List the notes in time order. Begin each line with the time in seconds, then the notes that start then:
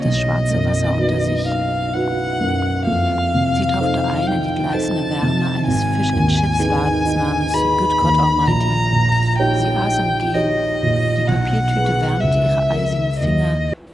0.05 B1 D#5
0.50 F#2
0.98 D#4 F#4 B4
1.45 D#4 F5
1.93 D#4 F#4 B4 F#5
2.41 F#2
2.87 F2 F5
3.34 C3
3.80 D#4 A4 C5
4.27 D#4 G5
4.73 D#4 A4 C5 A5
5.22 C3
5.68 G#1 G#5
6.14 D#2
6.59 D#4 G#4 B4
7.05 D#4
7.54 D#4 G#4 B4 B5
8.00 D#2
8.47 A#1 A#5
8.93 A#2
9.39 D#4 G4 C#5 G5
9.86 D#4
10.34 D#4 G4 C#5 D#5
10.83 A#2
11.27 B1 F#5
11.77 G#4 B4
12.21 C#2 E5
12.72 A#4
13.21 D#2 D#5